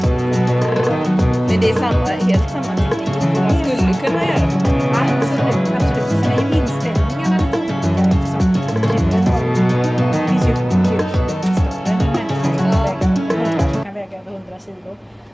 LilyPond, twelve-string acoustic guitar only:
\new Staff \with { instrumentName = "Twelve-string acoustic guitar" } { \clef bass \time 4/4 \key b \mixolydian \tempo 4 = 104 b,8 fis16 b,16 dis'16 b,16 dis16 fis16 b,8 fis16 b,16 dis'16 b,16 dis16 fis16 | cis8 fis16 cis16 e'16 cis16 e16 fis16 cis8 fis16 cis16 e'16 cis16 e16 fis16 | b,8 e16 b,16 cis'16 b,16 cis16 e16 b,8 e16 b,16 cis'16 b,16 cis16 e16 | cis8 fis16 cis16 e'16 cis16 e16 fis16 cis8 fis16 cis16 e'16 cis16 e16 fis16 |
b,8 fis16 b,16 dis'16 b,16 dis16 fis16 b,8 fis16 b,16 dis'16 b,16 dis16 fis16 | cis8 fis16 cis16 e'16 cis16 e16 fis16 cis16 r16 fis16 cis'16 a16 e16 e16 a16 | }